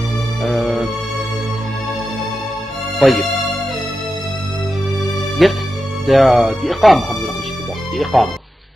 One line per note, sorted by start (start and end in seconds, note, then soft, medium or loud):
0.00 0.62 A#1 medium
0.00 0.61 A#2 medium
0.00 0.12 A#4 medium
0.00 0.61 D5 loud
0.00 0.61 D6 loud
0.12 1.60 A4 loud
0.61 2.72 A1 medium
0.61 2.72 A2 medium
0.61 1.63 C#5 loud
0.61 1.63 C#6 loud
1.63 2.73 A4 loud
1.63 2.16 C#5 loud
1.63 2.73 A5 loud
2.17 3.71 C#5 medium
2.72 6.71 G1 medium
2.72 6.71 G2 medium
2.72 3.73 F5 loud
2.72 3.73 F6 loud
3.73 4.24 A4 medium
3.73 4.76 E5 medium
3.73 4.76 E6 loud
4.25 5.76 G4 medium
4.75 5.75 D5 loud
4.75 5.76 D6 loud
5.74 6.24 A4 medium
5.74 6.74 C#5 loud
5.74 6.75 C#6 loud
6.25 6.75 A#4 medium
6.74 8.37 F1 medium
6.74 8.37 F2 medium
6.74 7.26 A4 medium
6.74 7.76 D5 medium
6.74 7.74 D6 loud
7.26 7.77 G4 medium
7.76 8.37 A4 medium
7.76 8.37 C5 medium
7.76 8.37 C6 medium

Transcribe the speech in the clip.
Äh, äh, Jetzt der, die Iqama haben wir noch nicht gesagt. Die Iqama.